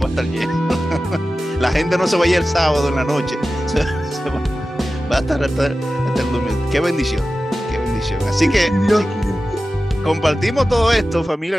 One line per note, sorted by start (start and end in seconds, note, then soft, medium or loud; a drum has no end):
0.01 0.28 E2 loud
0.01 1.01 E3 medium
0.01 2.70 B3 medium
0.01 2.71 D4 medium
0.01 2.71 E4 medium
0.01 2.72 G4 medium
0.01 2.72 B4 medium
0.01 2.72 E5 medium
0.01 2.72 G5 medium
0.01 5.10 D6 medium
0.01 kick loud
0.01 crash loud
0.01 cowbell medium
0.36 1.07 B4 loud
0.36 closed hi-hat medium
0.36 cowbell medium
0.53 0.66 E3 medium
0.70 0.96 E2 loud
0.70 snare loud
0.70 closed hi-hat medium
0.70 tambourine medium
0.70 cowbell medium
1.04 1.30 G2 medium
1.04 1.76 G4 loud
1.04 closed hi-hat medium
1.39 closed hi-hat loud
1.39 cowbell medium
1.56 1.69 E2 medium
1.73 1.98 E3 loud
1.73 2.78 A4 loud
1.73 kick medium
1.73 closed hi-hat medium
1.73 cowbell medium
2.07 snare loud
2.07 closed hi-hat medium
2.07 tambourine medium
2.07 cowbell medium
2.24 2.37 E2 medium
2.24 closed hi-hat medium
2.41 2.54 E2 medium
2.41 closed hi-hat medium
2.58 2.71 D#2 medium
2.74 3.01 D2 loud
2.74 3.73 D3 medium
2.74 5.09 C4 medium
2.74 8.17 C4 medium
2.74 5.09 D4 medium
2.74 5.10 F#4 medium
2.74 5.10 A4 medium
2.74 3.46 B4 loud
2.74 5.11 F#5 medium
2.74 5.11 A5 medium
2.74 closed hi-hat medium
2.74 cowbell medium
3.09 closed hi-hat medium
3.09 cowbell medium
3.26 3.39 D3 loud
3.43 3.69 D2 medium
3.43 4.12 A4 loud
3.43 snare loud
3.43 closed hi-hat medium
3.43 tambourine medium
3.43 cowbell medium
3.77 4.03 E2 medium
3.77 kick medium
3.77 closed hi-hat medium
4.11 4.44 F#4 loud
4.11 closed hi-hat loud
4.11 cowbell medium
4.28 4.41 D2 loud
4.45 4.71 D3 loud
4.45 5.10 F#4 medium
4.45 kick medium
4.45 closed hi-hat medium
4.45 cowbell medium
4.79 5.05 D2 loud
4.79 snare loud
4.79 closed hi-hat medium
4.79 tambourine medium
4.79 cowbell medium
5.12 5.65 C2 loud
5.12 6.12 C3 medium
5.12 7.82 C4 medium
5.12 7.82 E4 medium
5.12 11.27 G4 medium
5.12 7.83 G4 medium
5.12 7.83 B4 medium
5.12 8.18 B5 medium
5.12 8.17 E6 medium
5.12 kick loud
5.12 closed hi-hat medium
5.48 closed hi-hat medium
5.48 cowbell medium
5.82 6.52 B4 loud
5.82 closed hi-hat medium
5.82 cowbell medium
5.99 6.12 C3 loud
6.16 6.42 D2 medium
6.16 snare loud
6.16 closed hi-hat medium
6.16 tambourine medium
6.16 cowbell medium
6.50 6.76 C2 loud
6.50 7.21 G4 loud
6.50 closed hi-hat medium
6.67 closed hi-hat medium
6.84 closed hi-hat medium
6.84 cowbell medium
7.01 7.14 C2 loud
7.18 7.44 C3 loud
7.18 8.21 A4 loud
7.18 kick medium
7.18 closed hi-hat medium
7.18 cowbell medium
7.52 snare loud
7.52 closed hi-hat medium
7.52 tambourine medium
7.52 cowbell medium
7.69 7.82 C2 medium
7.86 7.99 A1 loud
7.86 closed hi-hat medium
8.03 8.16 G#1 medium
8.19 8.46 G1 loud
8.19 9.19 G2 medium
8.19 10.88 D4 medium
8.19 10.89 G4 medium
8.19 10.90 B4 medium
8.19 8.85 B4 loud
8.19 10.90 B4 medium
8.19 10.89 F#5 medium
8.19 10.90 F#5 medium
8.19 11.27 D6 loud
8.19 closed hi-hat medium
8.19 cowbell medium
8.54 kick medium
8.54 closed hi-hat medium
8.54 cowbell medium
8.71 8.84 G2 medium
8.88 9.14 G2 loud
8.88 9.59 A4 loud
8.88 snare loud
8.88 closed hi-hat medium
8.88 tambourine medium
8.88 cowbell medium
9.23 9.48 A1 medium
9.23 kick medium
9.23 closed hi-hat medium
9.57 9.91 G4 loud
9.57 closed hi-hat medium
9.57 cowbell medium
9.74 9.87 G1 loud
9.91 10.16 G2 medium
9.91 10.56 G4 medium
9.91 kick medium
9.91 closed hi-hat medium
9.91 cowbell medium
10.25 10.50 F#2 loud
10.25 high tom medium
10.25 cowbell medium
10.42 mid tom medium
10.59 10.84 F1 medium
10.59 mid tom medium
10.76 floor tom loud
10.92 11.19 E2 loud
10.92 11.27 E3 medium
10.92 11.27 D4 medium
10.92 11.27 E4 medium
10.92 11.27 G4 medium
10.92 11.27 B4 medium
10.92 11.27 E5 medium
10.92 kick loud
10.92 closed hi-hat medium
10.92 cowbell medium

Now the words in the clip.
va a estar lleno. La gente no se va a ir el sábado en la noche. va, a estar hasta, el domingo. Qué bendición. Qué bendición. Así que compartimos todo esto, familia